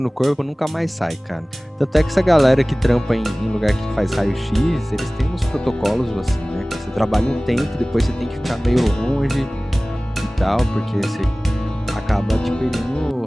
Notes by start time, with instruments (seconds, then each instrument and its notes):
0.24 closed hi-hat
0.67 closed hi-hat
1.10 closed hi-hat
1.53 closed hi-hat
1.96 fingered electric bass A1, steel-string acoustic guitar A2 E3 A3 C#4 E4, kick, closed hi-hat
2.17 steel-string acoustic guitar A3 C#4 E4
2.39 steel-string acoustic guitar E3 A3 C#4 E4, cross-stick, closed hi-hat
2.61 steel-string acoustic guitar A3 C#4 E4
2.82 steel-string acoustic guitar A2 E3 A3 C#4 E4, kick, closed hi-hat
3.05 steel-string acoustic guitar A3 C#4 E4
3.25 steel-string acoustic guitar E3 A3 C#4 E4, cross-stick, closed hi-hat
3.47 steel-string acoustic guitar A3 C#4 E4
3.68 fingered electric bass A1, steel-string acoustic guitar A2 E3 A3 C#4 E4, kick, closed hi-hat
3.90 steel-string acoustic guitar A3 C#4 E4
4.12 steel-string acoustic guitar E3 A3 C#4 E4, cross-stick, closed hi-hat
4.33 steel-string acoustic guitar A3 C#4 E4
4.54 steel-string acoustic guitar A2 E3 A3 C#4 E4, kick, closed hi-hat
4.75 steel-string acoustic guitar A3 C#4 E4
4.97 steel-string acoustic guitar E3 A3 C#4 E4, cross-stick, closed hi-hat
5.20 steel-string acoustic guitar A3 C#4 E4, kick
5.42 fingered electric bass E1, steel-string acoustic guitar E2 B2 E3 G3 B3 E4, kick, closed hi-hat
5.63 steel-string acoustic guitar E3 G3 B3 E4
5.84 steel-string acoustic guitar E3 G3 B3 E4, cross-stick, closed hi-hat
6.06 steel-string acoustic guitar E3 G3 B3 E4
6.27 steel-string acoustic guitar E2 B2 E3 G3 B3 E4, kick, closed hi-hat
6.49 steel-string acoustic guitar E3 G3 B3 E4
6.71 steel-string acoustic guitar E3 G3 B3 E4, cross-stick, closed hi-hat
6.92 steel-string acoustic guitar E3 G3 B3 E4
7.14 fingered electric bass E1, steel-string acoustic guitar E2 B2 E3 G3 B3 E4, kick, closed hi-hat
7.35 steel-string acoustic guitar E3 G3 B3 E4
7.57 steel-string acoustic guitar E3 G3 B3 E4, cross-stick, closed hi-hat
7.78 steel-string acoustic guitar E3 G3 B3 E4
8.00 steel-string acoustic guitar E2 B2 E3 G3 B3 E4, kick, closed hi-hat
8.22 steel-string acoustic guitar E3 G3 B3 E4
8.43 steel-string acoustic guitar E3 G3 B3 E4, snare
8.65 steel-string acoustic guitar E3 G3 B3 E4, kick
8.76 snare
8.86 fingered electric bass A1, steel-string acoustic guitar A2 E3 A3 C#4 E4, kick, closed hi-hat
9.07 steel-string acoustic guitar A3 C#4 E4
9.29 steel-string acoustic guitar E3 A3 C#4 E4, cross-stick, closed hi-hat
9.51 fingered electric bass F#1, steel-string acoustic guitar A3 C#4 E4
9.72 fingered electric bass A1, steel-string acoustic guitar A2 E3 A3 C#4 E4, kick, closed hi-hat
9.94 steel-string acoustic guitar A3 C#4 E4
10.16 steel-string acoustic guitar E3 A3 C#4 E4, cross-stick, closed hi-hat
10.37 fingered electric bass E2, steel-string acoustic guitar A3 C#4 E4, kick
10.58 steel-string acoustic guitar A2 E3 A3 C#4 E4, fingered electric bass A2, kick, closed hi-hat
10.80 steel-string acoustic guitar A3 C#4 E4
11.03 steel-string acoustic guitar E3 A3 C#4 E4, cross-stick, closed hi-hat
11.23 fingered electric bass A1, steel-string acoustic guitar A3 C#4 E4, kick
11.45 fingered electric bass A1, steel-string acoustic guitar A2 E3 A3 C#4 E4, kick, closed hi-hat
11.66 steel-string acoustic guitar A3 C#4 E4
11.87 steel-string acoustic guitar E3 A3 C#4 E4, cross-stick, closed hi-hat
12.09 fingered electric bass A2, steel-string acoustic guitar A3 C#4 E4, kick
12.30 fingered electric bass E1, steel-string acoustic guitar E2 B2 E3 G3 B3 E4, kick, closed hi-hat
12.52 steel-string acoustic guitar E3 G3 B3 E4
12.73 steel-string acoustic guitar E3 G3 B3 E4, cross-stick, closed hi-hat
12.94 fingered electric bass C#2, steel-string acoustic guitar E3 G3 B3 E4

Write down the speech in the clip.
no corpo nunca mais sai, cara. Tanto é que essa galera que trampa em, em lugar que faz raio-x, eles têm uns protocolos assim, né? Você trabalha um tempo, depois você tem que ficar meio longe e tal, porque você acaba adquirindo